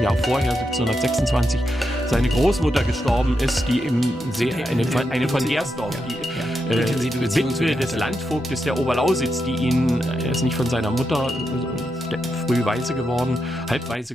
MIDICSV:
0, 0, Header, 1, 6, 480
1, 0, Start_track
1, 0, Key_signature, 1, "minor"
1, 0, Tempo, 631579
1, 901, Time_signature, 4, 2, 24, 8
1, 10607, End_track
2, 0, Start_track
2, 0, Title_t, "Soft synth lead"
2, 0, Program_c, 0, 80
2, 0, Note_on_c, 0, 74, 111
2, 181, Note_on_c, 0, 78, 115
2, 192, Note_off_c, 0, 74, 0
2, 660, Note_on_c, 0, 76, 108
2, 671, Note_off_c, 0, 78, 0
2, 897, Note_off_c, 0, 76, 0
2, 901, Note_on_c, 0, 74, 115
2, 2310, Note_off_c, 0, 74, 0
2, 10607, End_track
3, 0, Start_track
3, 0, Title_t, "Synth texture"
3, 0, Program_c, 1, 99
3, 0, Note_on_c, 1, 71, 80
3, 2820, Note_on_c, 1, 76, 80
3, 2832, Note_off_c, 1, 71, 0
3, 10607, Note_off_c, 1, 76, 0
3, 10607, End_track
4, 0, Start_track
4, 0, Title_t, "Ambient pad"
4, 0, Program_c, 2, 92
4, 0, Note_on_c, 2, 59, 78
4, 0, Note_on_c, 2, 62, 73
4, 0, Note_on_c, 2, 66, 89
4, 2790, Note_off_c, 2, 59, 0
4, 2790, Note_off_c, 2, 62, 0
4, 2790, Note_off_c, 2, 66, 0
4, 2820, Note_on_c, 2, 67, 72
4, 2821, Note_on_c, 2, 40, 77
4, 2821, Note_on_c, 2, 52, 69
4, 2821, Note_on_c, 2, 59, 71
4, 2821, Note_on_c, 2, 71, 89
4, 10470, Note_off_c, 2, 40, 0
4, 10470, Note_off_c, 2, 52, 0
4, 10470, Note_off_c, 2, 59, 0
4, 10470, Note_off_c, 2, 67, 0
4, 10470, Note_off_c, 2, 71, 0
4, 10607, End_track
5, 0, Start_track
5, 0, Title_t, "FM bass"
5, 0, Program_c, 3, 39
5, 0, Note_on_c, 3, 38, 91
5, 864, Note_off_c, 3, 38, 0
5, 900, Note_on_c, 3, 35, 95
5, 1584, Note_off_c, 3, 35, 0
5, 1620, Note_on_c, 3, 30, 86
5, 1949, Note_off_c, 3, 30, 0
5, 2341, Note_on_c, 3, 33, 88
5, 2581, Note_on_c, 3, 30, 85
5, 2592, Note_off_c, 3, 33, 0
5, 2775, Note_off_c, 3, 30, 0
5, 10607, End_track
6, 0, Start_track
6, 0, Title_t, "Drums"
6, 75, Note_on_c, 9, 36, 94
6, 75, Note_on_c, 9, 42, 26
6, 100, Note_off_c, 9, 36, 0
6, 100, Note_on_c, 9, 36, 76
6, 145, Note_off_c, 9, 36, 0
6, 145, Note_on_c, 9, 36, 65
6, 151, Note_off_c, 9, 42, 0
6, 181, Note_on_c, 9, 37, 106
6, 181, Note_on_c, 9, 42, 40
6, 181, Note_on_c, 9, 75, 51
6, 221, Note_off_c, 9, 36, 0
6, 225, Note_off_c, 9, 42, 0
6, 225, Note_on_c, 9, 42, 47
6, 257, Note_off_c, 9, 37, 0
6, 257, Note_off_c, 9, 75, 0
6, 261, Note_off_c, 9, 42, 0
6, 261, Note_on_c, 9, 42, 53
6, 315, Note_off_c, 9, 42, 0
6, 315, Note_on_c, 9, 36, 106
6, 315, Note_on_c, 9, 42, 61
6, 340, Note_off_c, 9, 42, 0
6, 340, Note_on_c, 9, 42, 67
6, 385, Note_off_c, 9, 42, 0
6, 385, Note_on_c, 9, 42, 75
6, 391, Note_off_c, 9, 36, 0
6, 421, Note_off_c, 9, 42, 0
6, 421, Note_on_c, 9, 42, 52
6, 497, Note_off_c, 9, 42, 0
6, 555, Note_on_c, 9, 42, 25
6, 555, Note_on_c, 9, 75, 64
6, 631, Note_off_c, 9, 42, 0
6, 631, Note_off_c, 9, 75, 0
6, 661, Note_on_c, 9, 42, 41
6, 705, Note_off_c, 9, 42, 0
6, 705, Note_on_c, 9, 42, 49
6, 740, Note_off_c, 9, 42, 0
6, 740, Note_on_c, 9, 42, 58
6, 794, Note_off_c, 9, 42, 0
6, 794, Note_on_c, 9, 42, 63
6, 820, Note_off_c, 9, 42, 0
6, 820, Note_on_c, 9, 42, 74
6, 865, Note_off_c, 9, 42, 0
6, 865, Note_on_c, 9, 42, 75
6, 900, Note_off_c, 9, 42, 0
6, 900, Note_on_c, 9, 36, 82
6, 900, Note_on_c, 9, 42, 55
6, 968, Note_on_c, 9, 75, 62
6, 976, Note_off_c, 9, 36, 0
6, 976, Note_off_c, 9, 42, 0
6, 1035, Note_on_c, 9, 42, 25
6, 1044, Note_off_c, 9, 75, 0
6, 1088, Note_off_c, 9, 42, 0
6, 1088, Note_on_c, 9, 42, 88
6, 1164, Note_off_c, 9, 42, 0
6, 1275, Note_on_c, 9, 42, 55
6, 1351, Note_off_c, 9, 42, 0
6, 1380, Note_on_c, 9, 37, 115
6, 1380, Note_on_c, 9, 42, 54
6, 1456, Note_off_c, 9, 37, 0
6, 1456, Note_off_c, 9, 42, 0
6, 1515, Note_on_c, 9, 42, 12
6, 1540, Note_off_c, 9, 42, 0
6, 1540, Note_on_c, 9, 42, 14
6, 1585, Note_off_c, 9, 42, 0
6, 1585, Note_on_c, 9, 42, 17
6, 1620, Note_off_c, 9, 42, 0
6, 1620, Note_on_c, 9, 42, 95
6, 1666, Note_off_c, 9, 42, 0
6, 1666, Note_on_c, 9, 42, 22
6, 1700, Note_off_c, 9, 42, 0
6, 1700, Note_on_c, 9, 42, 24
6, 1755, Note_off_c, 9, 42, 0
6, 1755, Note_on_c, 9, 42, 24
6, 1755, Note_on_c, 9, 75, 64
6, 1770, Note_off_c, 9, 42, 0
6, 1770, Note_on_c, 9, 42, 28
6, 1785, Note_off_c, 9, 42, 0
6, 1785, Note_on_c, 9, 42, 32
6, 1800, Note_off_c, 9, 42, 0
6, 1800, Note_on_c, 9, 42, 37
6, 1808, Note_off_c, 9, 42, 0
6, 1808, Note_on_c, 9, 42, 52
6, 1815, Note_off_c, 9, 42, 0
6, 1815, Note_on_c, 9, 42, 39
6, 1830, Note_off_c, 9, 42, 0
6, 1830, Note_on_c, 9, 42, 42
6, 1831, Note_off_c, 9, 75, 0
6, 1845, Note_off_c, 9, 42, 0
6, 1845, Note_on_c, 9, 42, 45
6, 1921, Note_off_c, 9, 42, 0
6, 1995, Note_on_c, 9, 36, 98
6, 2071, Note_off_c, 9, 36, 0
6, 2100, Note_on_c, 9, 36, 109
6, 2100, Note_on_c, 9, 37, 113
6, 2100, Note_on_c, 9, 42, 92
6, 2134, Note_off_c, 9, 36, 0
6, 2134, Note_on_c, 9, 36, 92
6, 2168, Note_off_c, 9, 36, 0
6, 2168, Note_on_c, 9, 36, 74
6, 2176, Note_off_c, 9, 37, 0
6, 2176, Note_off_c, 9, 42, 0
6, 2201, Note_off_c, 9, 36, 0
6, 2201, Note_on_c, 9, 36, 59
6, 2277, Note_off_c, 9, 36, 0
6, 2340, Note_on_c, 9, 36, 120
6, 2340, Note_on_c, 9, 37, 62
6, 2340, Note_on_c, 9, 42, 55
6, 2408, Note_off_c, 9, 42, 0
6, 2408, Note_on_c, 9, 42, 28
6, 2416, Note_off_c, 9, 36, 0
6, 2416, Note_off_c, 9, 37, 0
6, 2484, Note_off_c, 9, 42, 0
6, 2581, Note_on_c, 9, 42, 92
6, 2648, Note_on_c, 9, 37, 84
6, 2657, Note_off_c, 9, 42, 0
6, 2715, Note_off_c, 9, 37, 0
6, 2715, Note_on_c, 9, 36, 117
6, 2715, Note_on_c, 9, 37, 86
6, 2715, Note_on_c, 9, 42, 53
6, 2791, Note_off_c, 9, 36, 0
6, 2791, Note_off_c, 9, 37, 0
6, 2791, Note_off_c, 9, 42, 0
6, 2821, Note_on_c, 9, 42, 50
6, 2897, Note_off_c, 9, 42, 0
6, 2955, Note_on_c, 9, 42, 25
6, 3031, Note_off_c, 9, 42, 0
6, 3061, Note_on_c, 9, 42, 96
6, 3137, Note_off_c, 9, 42, 0
6, 3195, Note_on_c, 9, 42, 49
6, 3271, Note_off_c, 9, 42, 0
6, 3301, Note_on_c, 9, 42, 52
6, 3377, Note_off_c, 9, 42, 0
6, 3435, Note_on_c, 9, 42, 27
6, 3511, Note_off_c, 9, 42, 0
6, 3540, Note_on_c, 9, 42, 93
6, 3616, Note_off_c, 9, 42, 0
6, 3675, Note_on_c, 9, 42, 54
6, 3751, Note_off_c, 9, 42, 0
6, 3781, Note_on_c, 9, 42, 50
6, 3857, Note_off_c, 9, 42, 0
6, 3915, Note_on_c, 9, 42, 26
6, 3991, Note_off_c, 9, 42, 0
6, 4020, Note_on_c, 9, 42, 88
6, 4096, Note_off_c, 9, 42, 0
6, 4155, Note_on_c, 9, 42, 49
6, 4231, Note_off_c, 9, 42, 0
6, 4260, Note_on_c, 9, 42, 53
6, 4336, Note_off_c, 9, 42, 0
6, 4395, Note_on_c, 9, 42, 25
6, 4471, Note_off_c, 9, 42, 0
6, 4500, Note_on_c, 9, 42, 94
6, 4576, Note_off_c, 9, 42, 0
6, 4635, Note_on_c, 9, 42, 52
6, 4635, Note_on_c, 9, 75, 37
6, 4711, Note_off_c, 9, 42, 0
6, 4711, Note_off_c, 9, 75, 0
6, 4740, Note_on_c, 9, 42, 53
6, 4740, Note_on_c, 9, 75, 61
6, 4816, Note_off_c, 9, 42, 0
6, 4816, Note_off_c, 9, 75, 0
6, 4875, Note_on_c, 9, 42, 25
6, 4951, Note_off_c, 9, 42, 0
6, 4981, Note_on_c, 9, 42, 99
6, 5057, Note_off_c, 9, 42, 0
6, 5115, Note_on_c, 9, 42, 23
6, 5115, Note_on_c, 9, 75, 58
6, 5141, Note_off_c, 9, 42, 0
6, 5141, Note_on_c, 9, 42, 28
6, 5186, Note_off_c, 9, 42, 0
6, 5186, Note_on_c, 9, 42, 32
6, 5191, Note_off_c, 9, 75, 0
6, 5221, Note_off_c, 9, 42, 0
6, 5221, Note_on_c, 9, 42, 55
6, 5266, Note_off_c, 9, 42, 0
6, 5266, Note_on_c, 9, 42, 41
6, 5301, Note_off_c, 9, 42, 0
6, 5301, Note_on_c, 9, 42, 43
6, 5355, Note_off_c, 9, 42, 0
6, 5355, Note_on_c, 9, 42, 27
6, 5408, Note_off_c, 9, 42, 0
6, 5408, Note_on_c, 9, 42, 96
6, 5484, Note_off_c, 9, 42, 0
6, 5595, Note_on_c, 9, 42, 51
6, 5671, Note_off_c, 9, 42, 0
6, 5701, Note_on_c, 9, 42, 52
6, 5777, Note_off_c, 9, 42, 0
6, 5836, Note_on_c, 9, 42, 26
6, 5912, Note_off_c, 9, 42, 0
6, 5941, Note_on_c, 9, 42, 86
6, 6017, Note_off_c, 9, 42, 0
6, 6075, Note_on_c, 9, 42, 49
6, 6151, Note_off_c, 9, 42, 0
6, 6181, Note_on_c, 9, 42, 55
6, 6257, Note_off_c, 9, 42, 0
6, 6315, Note_on_c, 9, 42, 27
6, 6391, Note_off_c, 9, 42, 0
6, 6421, Note_on_c, 9, 42, 97
6, 6497, Note_off_c, 9, 42, 0
6, 6555, Note_on_c, 9, 42, 52
6, 6631, Note_off_c, 9, 42, 0
6, 6661, Note_on_c, 9, 42, 51
6, 6737, Note_off_c, 9, 42, 0
6, 6795, Note_on_c, 9, 42, 25
6, 6871, Note_off_c, 9, 42, 0
6, 6901, Note_on_c, 9, 42, 96
6, 6977, Note_off_c, 9, 42, 0
6, 7035, Note_on_c, 9, 42, 51
6, 7111, Note_off_c, 9, 42, 0
6, 7141, Note_on_c, 9, 42, 50
6, 7217, Note_off_c, 9, 42, 0
6, 7275, Note_on_c, 9, 42, 26
6, 7351, Note_off_c, 9, 42, 0
6, 7381, Note_on_c, 9, 42, 90
6, 7457, Note_off_c, 9, 42, 0
6, 7515, Note_on_c, 9, 42, 50
6, 7591, Note_off_c, 9, 42, 0
6, 7621, Note_on_c, 9, 42, 51
6, 7697, Note_off_c, 9, 42, 0
6, 7755, Note_on_c, 9, 42, 26
6, 7831, Note_off_c, 9, 42, 0
6, 7861, Note_on_c, 9, 42, 87
6, 7861, Note_on_c, 9, 75, 46
6, 7937, Note_off_c, 9, 42, 0
6, 7937, Note_off_c, 9, 75, 0
6, 7995, Note_on_c, 9, 42, 48
6, 8022, Note_off_c, 9, 42, 0
6, 8022, Note_on_c, 9, 42, 38
6, 8048, Note_off_c, 9, 42, 0
6, 8048, Note_on_c, 9, 42, 31
6, 8074, Note_off_c, 9, 42, 0
6, 8074, Note_on_c, 9, 42, 26
6, 8101, Note_off_c, 9, 42, 0
6, 8101, Note_on_c, 9, 42, 51
6, 8177, Note_off_c, 9, 42, 0
6, 8235, Note_on_c, 9, 42, 26
6, 8311, Note_off_c, 9, 42, 0
6, 8341, Note_on_c, 9, 42, 91
6, 8417, Note_off_c, 9, 42, 0
6, 8475, Note_on_c, 9, 42, 52
6, 8475, Note_on_c, 9, 75, 15
6, 8501, Note_off_c, 9, 75, 0
6, 8501, Note_on_c, 9, 75, 18
6, 8545, Note_off_c, 9, 75, 0
6, 8545, Note_on_c, 9, 75, 21
6, 8551, Note_off_c, 9, 42, 0
6, 8581, Note_off_c, 9, 75, 0
6, 8581, Note_on_c, 9, 42, 50
6, 8581, Note_on_c, 9, 75, 54
6, 8625, Note_off_c, 9, 75, 0
6, 8625, Note_on_c, 9, 75, 27
6, 8657, Note_off_c, 9, 42, 0
6, 8661, Note_off_c, 9, 75, 0
6, 8661, Note_on_c, 9, 75, 30
6, 8715, Note_on_c, 9, 42, 23
6, 8737, Note_off_c, 9, 75, 0
6, 8791, Note_off_c, 9, 42, 0
6, 8955, Note_on_c, 9, 42, 50
6, 9031, Note_off_c, 9, 42, 0
6, 9128, Note_on_c, 9, 42, 51
6, 9204, Note_off_c, 9, 42, 0
6, 9301, Note_on_c, 9, 42, 89
6, 9377, Note_off_c, 9, 42, 0
6, 9488, Note_on_c, 9, 42, 48
6, 9541, Note_off_c, 9, 42, 0
6, 9541, Note_on_c, 9, 42, 49
6, 9617, Note_off_c, 9, 42, 0
6, 9675, Note_on_c, 9, 42, 11
6, 9693, Note_off_c, 9, 42, 0
6, 9693, Note_on_c, 9, 42, 13
6, 9701, Note_off_c, 9, 42, 0
6, 9701, Note_on_c, 9, 42, 15
6, 9728, Note_off_c, 9, 42, 0
6, 9728, Note_on_c, 9, 42, 17
6, 9745, Note_off_c, 9, 42, 0
6, 9745, Note_on_c, 9, 42, 19
6, 9763, Note_off_c, 9, 42, 0
6, 9763, Note_on_c, 9, 42, 22
6, 9839, Note_off_c, 9, 42, 0
6, 10020, Note_on_c, 9, 42, 51
6, 10096, Note_off_c, 9, 42, 0
6, 10155, Note_on_c, 9, 42, 24
6, 10231, Note_off_c, 9, 42, 0
6, 10395, Note_on_c, 9, 42, 51
6, 10471, Note_off_c, 9, 42, 0
6, 10501, Note_on_c, 9, 42, 21
6, 10534, Note_off_c, 9, 42, 0
6, 10534, Note_on_c, 9, 42, 25
6, 10567, Note_off_c, 9, 42, 0
6, 10567, Note_on_c, 9, 42, 28
6, 10607, Note_off_c, 9, 42, 0
6, 10607, End_track
0, 0, End_of_file